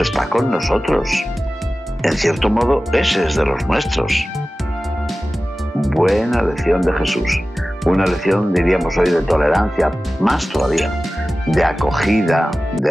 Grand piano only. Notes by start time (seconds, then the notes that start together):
Already playing: A#3 D4 F4 G4
0.14 A#3 D4 F4 G4
0.63 C4 E4 F4 A4
2.37 C4 E4 F4 A4
2.61 A3 D4 F4 A4
4.60 A3 D4 F4 A4
6.09 A3 D4 F4 A4
6.58 A#3 D4 F4 G4
8.56 C4 E4 F4 A4
9.56 C4 E4 G4 C5
10.55 D4 F4 A4 D5
12.53 D4 F4 A4 D5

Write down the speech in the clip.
está con nosotros. En cierto modo, ese es de los nuestros. Buena lección de Jesús. Una lección, diríamos hoy, de tolerancia, más todavía, de acogida, de